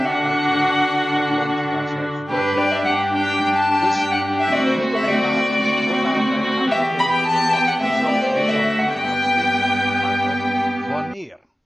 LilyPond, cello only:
\new Staff \with { instrumentName = "Cello" } { \clef bass \time 4/4 \key g \major \tempo 4 = 107 d2.~ d8 r8 | g,4 g,4 g,4 g,4 | d,4 d,4 d,4 d,4 | e,2 a,4 d4 |
g,2.~ g,8 r8 | }